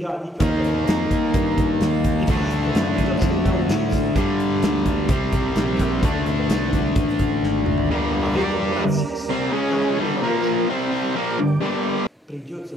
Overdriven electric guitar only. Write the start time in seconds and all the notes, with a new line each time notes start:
0.40 D#3 A#3 D#4
2.28 D3 A3 D4
4.15 G2 D3 G3
5.09 C3 G3 C4
6.03 D3 A3 D4
7.90 G2 D3 G3
8.36 G3 D4 G4
8.84 G2 D3
9.30 C3 G3 C4
9.52 C#3 G#3 C#4
9.99 G2 D3 G3
10.22 A#2 F3 A#3
10.69 C3 G3 C4
11.15 A#2 F3 A#3
11.38 G2 D3
11.61 G2 D3 G3